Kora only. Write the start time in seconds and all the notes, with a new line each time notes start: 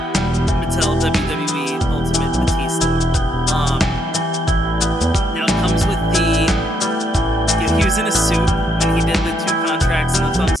Already playing: E3 B3 E4
0.15 G3
0.48 E3
0.81 E3
1.14 E4
1.48 B3
1.80 G3
2.14 E3
2.47 E3
2.81 E4
3.14 B3
3.48 G3
3.81 E3
4.14 E3
4.47 E4
4.81 B3
5.14 G3
5.48 E3
5.81 E3
6.14 E4
6.48 B3
6.81 G3
7.14 E3
7.48 E3
7.81 E4
8.14 B3
8.47 G3
8.81 E3
9.14 E3
9.47 E4
9.81 B3
10.14 G3
10.47 E3